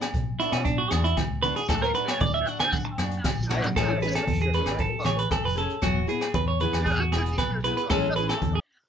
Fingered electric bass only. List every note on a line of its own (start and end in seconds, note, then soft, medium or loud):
0.13 0.34 B1 medium
0.52 0.83 B2 medium
0.91 1.12 E2 medium
1.30 1.51 C#2 medium
1.69 1.90 D2 loud
2.20 2.41 D2 medium
2.60 2.91 D3 medium
2.98 3.19 F#2 medium
3.38 3.58 A#1 medium
3.77 4.17 A1 medium
4.27 4.59 E2 medium
4.65 4.86 G#1 medium
5.04 5.25 A1 medium
5.44 5.64 F1 medium
5.82 6.03 E1 medium
6.34 6.65 E2 medium
6.73 7.13 E2 medium
7.12 7.33 E1 medium
7.51 7.72 B1 medium
7.90 8.31 A1 loud
8.42 8.60 E2 medium